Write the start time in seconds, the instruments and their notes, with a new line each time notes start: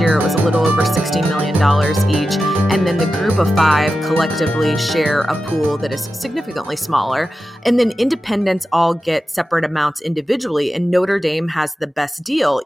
Already playing: nylon-string guitar A2 F#3 A3 D4, mandolin D5
0.06 muted cavaquinho stroke, pandeiro
0.19 nylon-string guitar D3 F#3 A3 D4, cavaquinho A4 D5 F#5, pandeiro
0.36 nylon-string guitar A2 D3 F#3 A3 D4, cavaquinho D4 A4 D5 F#5, pandeiro
0.52 cavaquinho A4 D5 F#5, pandeiro
0.65 nylon-string guitar F#3 A3 D4, mandolin D5, muted cavaquinho stroke, pandeiro
0.79 nylon-string guitar A2, cavaquinho A4 D5 F#5, pandeiro
0.96 nylon-string guitar A2 D3, pandeiro
1.10 nylon-string guitar F#3 A3 D4, cavaquinho A4 D5 F#5, pandeiro
1.23 cavaquinho D4 A4 D5 F#5, mandolin A#4, pandeiro
1.37 nylon-string guitar G3 D4, cavaquinho A4 D5 F#5, pandeiro
1.53 nylon-string guitar G2, cavaquinho D4 A4 D5 G5, clarinet G4, pandeiro
1.69 cavaquinho A4 D5 G5, pandeiro
1.81 nylon-string guitar G3 A3 D4, mandolin C5, pandeiro
1.96 nylon-string guitar G2, cavaquinho A4 D5 G5, pandeiro
2.12 nylon-string guitar D3, cavaquinho D4 A4 D5 G5, pandeiro
2.28 nylon-string guitar G3 A3 D4, cavaquinho A4 D5 G5, pandeiro
2.40 mandolin D5, muted cavaquinho stroke, pandeiro
2.55 nylon-string guitar G2 G3 A3 D4, cavaquinho A4 D5 G5, pandeiro
2.71 nylon-string guitar G2 D3 G3 A3 D4, cavaquinho D4 A4 D5 G5, pandeiro
2.87 cavaquinho A4 D5 G5, pandeiro
2.99 nylon-string guitar G3 A3 D4, mandolin F5, muted cavaquinho stroke, pandeiro
3.13 nylon-string guitar D3, cavaquinho A4 D5 G5, pandeiro
3.29 nylon-string guitar G2 D3, pandeiro
3.45 nylon-string guitar G3 A3 D4, cavaquinho A4 D5 G5, pandeiro
3.57 cavaquinho D4 A4 D5 G5, mandolin G5, pandeiro
3.71 nylon-string guitar G3 A#3 D#4, cavaquinho A4 D5 G5, pandeiro
3.88 nylon-string guitar D#3, cavaquinho G4 A#4 D#5 G5, clarinet A#4, pandeiro
4.03 cavaquinho A#4 D#5 G5, pandeiro
4.16 nylon-string guitar G3 A#3 D#4, mandolin A#5, pandeiro
4.30 nylon-string guitar D#3, cavaquinho A#4 D#5 G5, pandeiro
4.46 nylon-string guitar A#2, cavaquinho G4 A#4 D#5 G5, pandeiro
4.62 nylon-string guitar G3 A#3 D#4, cavaquinho A#4 D#5 G5, pandeiro
4.75 muted cavaquinho stroke, pandeiro
4.88 nylon-string guitar D#3 G3 A#3 D#4, cavaquinho A#4 D#5 G5, pandeiro
5.05 nylon-string guitar A#2 D#3 G3 A#3 D#4, cavaquinho G4 A#4 D#5 G5, pandeiro
5.21 cavaquinho A#4 D#5 G5, pandeiro
5.33 nylon-string guitar G3 A#3 D#4, mandolin D#5, muted cavaquinho stroke, pandeiro
5.47 nylon-string guitar A#2, cavaquinho A#4 D#5 G5, pandeiro
5.63 nylon-string guitar A2, mandolin D5, pandeiro
5.78 nylon-string guitar G3 A#3 D#4, cavaquinho A#4 D#5 G5, pandeiro
5.92 cavaquinho G4 A#4 D#5 G5, mandolin C5, pandeiro
6.05 nylon-string guitar F#3 A3 D4, cavaquinho A#4 D#5 G5, pandeiro
6.22 nylon-string guitar D3, cavaquinho D4 A4 D5 F#5, clarinet A4, pandeiro
6.37 cavaquinho A4 D5 F#5, pandeiro
6.50 nylon-string guitar F#3 A3 D4, mandolin D5, pandeiro
6.64 nylon-string guitar D3, cavaquinho A4 D5 F#5, mandolin C5, pandeiro
6.81 nylon-string guitar A2, cavaquinho D4 A4 D5 F#5, pandeiro
6.96 nylon-string guitar F#3 A3 D4, cavaquinho A4 D5 F#5, pandeiro
7.09 mandolin D5, muted cavaquinho stroke, pandeiro
7.23 nylon-string guitar D3 F#3 A3 D4, cavaquinho A4 D5 F#5, pandeiro
7.39 nylon-string guitar A2 D3 F#3 A3 D4, cavaquinho D4 A4 D5 F#5, mandolin D5, pandeiro
7.55 cavaquinho A4 D5 F#5, pandeiro
7.68 nylon-string guitar F#3 A3 D4, muted cavaquinho stroke, pandeiro
7.82 nylon-string guitar A2, cavaquinho A4 D5 F#5, mandolin F#5, pandeiro
7.98 nylon-string guitar A2, pandeiro
8.13 nylon-string guitar F#3 A3 D4, cavaquinho A4 D5 F#5, pandeiro
8.26 cavaquinho D4 A4 D5 F#5, mandolin F#5, pandeiro
8.40 nylon-string guitar F3 A#3 D4, cavaquinho A4 D5 F#5, mandolin G5, pandeiro
8.57 nylon-string guitar G2, cavaquinho F4 A#4 D5 G5, clarinet A#4, pandeiro
8.72 cavaquinho A#4 D5 G5, pandeiro
8.86 nylon-string guitar F3 A#3 D4, pandeiro
8.99 nylon-string guitar G2, cavaquinho A#4 D5 G5, pandeiro
9.15 nylon-string guitar D3, cavaquinho F4 A#4 D5 G5, clarinet G4, pandeiro
9.30 nylon-string guitar F3 A#3 D4, cavaquinho A#4 D5 G5, pandeiro
9.45 pandeiro
9.57 nylon-string guitar G2, cavaquinho A#4 D5 G5, pandeiro
9.74 nylon-string guitar G2 D3 F3 A#3 D4, clarinet D4, cavaquinho F4 A#4 D5 G5, pandeiro
9.90 cavaquinho A#4 D5 G5, pandeiro
10.03 nylon-string guitar F3 A#3 D4, clarinet D#4, muted cavaquinho stroke, pandeiro
10.17 nylon-string guitar D3, cavaquinho A#4 D5 G5, pandeiro
10.33 nylon-string guitar G2 D3, clarinet F4, pandeiro
10.48 nylon-string guitar F3 A#3 D4, cavaquinho A#4 D5 G5, pandeiro
10.61 cavaquinho F4 A#4 D5 G5, pandeiro
10.74 nylon-string guitar F3 A#3 D4, cavaquinho A#4 D5 G5, pandeiro